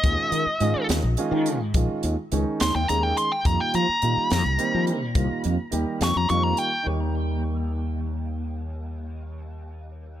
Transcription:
<<
  \new Staff \with { instrumentName = "Lead electric guitar" } { \time 6/8 \key ees \mixolydian \tempo 4. = 70 ees''4. r4. | r4. c'''16 g''16 bes''16 g''16 c'''16 g''16 | bes''16 g''16 bes''2 r8 | r4. des'''16 bes''16 des'''16 bes''16 g''8 |
r2. | r2. | }
  \new Staff \with { instrumentName = "Grand piano" } { \time 6/8 \key ees \mixolydian <ees aes des' f'>8 r8 <ees aes des' f'>8 r8 <ees aes des' f'>8 r8 | <ees aes des' f'>8 r8 <ees aes des' ees'>8 r8 <ees aes des' aes'>8 r8 | <ees g bes f'>8 r8 <ees g bes f'>8 r8 <ees g bes c'>8 r8 | <ees g bes f'>8 r8 <ees g bes g'>8 r8 <ees g bes f'>8 r8 |
<ees g bes g'>2.~ | <ees g bes g'>2. | }
  \new Staff \with { instrumentName = "Fretless electric bass" } { \clef bass \time 6/8 \key ees \mixolydian ees,16 r16 ees16 r16 aes,16 r16 ees,16 bes,,16 r16 ees8 aes,16 | bes,,16 r16 ees,16 r16 des,16 r16 ees,16 ees,16 ees,8 r8 | f,16 r16 f16 r16 bes,16 r16 f,16 c,16 r16 f8 bes,16 | c,16 r16 f,16 r16 ees,16 r16 f,16 f,16 f,8 r8 |
ees,2.~ | ees,2. | }
  \new DrumStaff \with { instrumentName = "Drums" } \drummode { \time 6/8 <hh bd>8 hh8 hh8 <hh sn>8 hh8 hh8 | <hh bd>8 hh8 hh8 <hh sn>8 hh8 hh8 | <hh bd>8 hh8 hh8 <hh sn>8 hh8 hh8 | <hh bd>8 hh8 hh8 <hh sn>8 hh8 hh8 |
r4. r4. | r4. r4. | }
>>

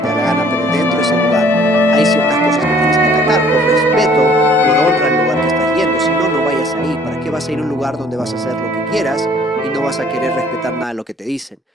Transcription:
<<
  \new Staff \with { instrumentName = "Violin" } { \time 6/8 \key a \minor \tempo 4. = 45 d''4. e''4. | dis''4. fis''4. | e''2~ e''16 r8. | r4. c''4. | }
  \new Staff \with { instrumentName = "Violin" } { \time 6/8 \key a \minor d''2. | bis'2.~ | bis'4. b'4. | c''2. | }
  \new Staff \with { instrumentName = "Cello" } { \time 6/8 \key a \minor d'8 c'8 b8 a4 d'8 | fis'8. a'16 b'8 a'8. gis'16 fis'8 | e'2~ e'8 r8 | e'4 a'8 g'16 e'16 f'8 e'8 | }
  \new Staff \with { instrumentName = "Grand piano" } { \clef bass \time 6/8 \key a \minor a,16 f16 a16 f16 f'16 f16 a16 f16 d''16 f16 f'16 f16 | dis,16 dis16 a16 dis16 a'16 dis16 a16 dis16 bis'16 dis16 a'16 dis16 | e,16 e16 a16 e16 a'16 e16 e,16 b,16 gis16 b,16 e'16 b,16 | a,16 e16 a16 e16 e'16 e16 a16 e16 c''16 e16 e'16 e16 | }
>>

